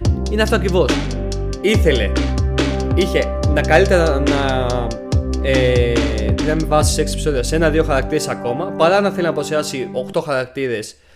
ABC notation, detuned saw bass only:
X:1
M:4/4
L:1/8
Q:1/4=142
K:Cm
V:1 name="Detuned saw bass" clef=bass
C,,4 G,,,3 z | C,,4 C,,3 C,, | C,,4 G,,,3 z | C,,4 C,,2 G,,,2 |
G,,,6 z2 | z8 |]